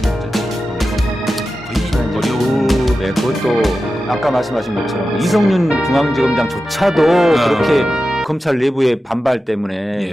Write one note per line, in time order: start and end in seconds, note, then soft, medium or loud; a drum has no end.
0.04 1.89 A#1 medium
0.04 1.89 A#2 medium
0.04 0.21 D#4 medium
0.04 0.21 F4 medium
0.04 0.22 G#4 medium
0.04 0.22 A#4 loud
0.04 kick loud
0.04 closed hi-hat medium
0.34 0.86 D#4 medium
0.34 0.51 F4 medium
0.34 0.86 F4 medium
0.34 0.87 G#4 medium
0.34 0.87 A#4 medium
0.34 snare loud
0.34 clap medium
0.34 closed hi-hat medium
0.51 0.82 A#4 medium
0.51 closed hi-hat medium
0.81 1.42 A#2 medium
0.81 1.42 G#3 soft
0.81 1.43 D#4 medium
0.81 0.97 C5 medium
0.81 kick loud
0.81 snare loud
0.81 clap loud
0.81 closed hi-hat medium
0.98 1.28 D#5 loud
0.98 kick loud
0.98 closed hi-hat medium
1.28 1.46 D#5 loud
1.28 snare loud
1.28 clap medium
1.28 closed hi-hat medium
1.46 1.77 F5 loud
1.46 closed hi-hat medium
1.75 1.91 C5 loud
1.75 kick medium
1.75 snare loud
1.75 clap medium
1.75 closed hi-hat medium
1.92 3.78 D#2 medium
1.92 3.78 D#3 medium
1.92 2.10 D4 medium
1.92 2.10 D#4 medium
1.92 2.10 G4 medium
1.92 3.14 A#4 loud
1.92 2.10 A#4 medium
1.92 kick loud
1.92 closed hi-hat medium
2.23 2.75 D4 medium
2.23 2.75 D#4 medium
2.23 2.75 G4 medium
2.23 2.28 A4 medium
2.23 snare loud
2.23 clap medium
2.23 closed hi-hat medium
2.30 2.78 A#4 medium
2.40 closed hi-hat medium
2.70 3.77 D#3 medium
2.70 3.78 G3 medium
2.70 3.78 D4 medium
2.70 kick loud
2.70 snare loud
2.70 clap loud
2.70 closed hi-hat medium
2.87 kick loud
2.87 closed hi-hat medium
3.17 snare loud
3.17 clap medium
3.17 closed hi-hat medium
3.35 3.66 C5 loud
3.35 closed hi-hat medium
3.65 4.14 D5 loud
3.65 kick medium
3.65 snare loud
3.65 clap medium
3.65 closed hi-hat medium
3.82 4.72 A#1 medium
3.82 4.72 A#2 medium
3.82 4.18 A#2 medium
3.82 4.18 G#3 medium
3.82 3.99 D#4 medium
3.82 4.18 D#4 medium
3.82 3.99 F4 medium
3.82 3.99 G#4 medium
3.82 4.00 A#4 medium
4.12 4.64 D#4 medium
4.12 4.64 F4 medium
4.12 4.64 G#4 medium
4.12 4.28 C5 loud
4.12 4.64 C5 medium
4.29 4.60 A#4 medium
4.60 4.77 G#4 medium
4.76 5.66 A#1 medium
4.76 5.66 A#2 medium
4.76 5.50 A#2 medium
4.76 5.50 G#3 medium
4.76 5.57 D4 medium
4.76 5.51 D4 medium
4.76 5.57 F4 medium
4.76 4.91 G4 medium
4.76 5.57 G#4 medium
4.76 5.57 A#4 medium
5.07 5.24 G#4 medium
5.23 5.51 C5 medium
5.70 7.55 D#2 medium
5.70 7.55 D#3 medium
5.70 6.25 A#3 medium
5.70 6.26 D4 medium
5.70 6.17 D4 medium
5.70 5.78 F4 soft
5.70 6.17 G4 medium
5.70 6.14 A#4 loud
5.70 6.26 A#4 medium
5.77 6.29 G4 medium
6.17 7.08 D4 medium
6.17 6.63 G4 medium
6.17 6.61 A#4 loud
6.64 7.12 G4 medium
6.64 7.55 A#4 medium
6.64 7.11 D5 loud
6.95 7.33 A#3 medium
6.95 7.33 D4 medium
6.95 7.33 D#4 medium
6.95 7.34 G4 medium
6.95 7.34 A#4 medium
7.12 7.56 G4 medium
7.12 7.59 C5 loud
7.58 8.24 C2 medium
7.58 8.24 C3 medium
7.58 8.14 A#3 medium
7.58 8.14 C4 medium
7.58 8.14 D#4 medium
7.58 8.24 D#4 medium
7.58 8.14 G4 medium
7.58 8.24 G4 medium
7.58 8.24 A#4 loud
7.58 8.14 A#4 medium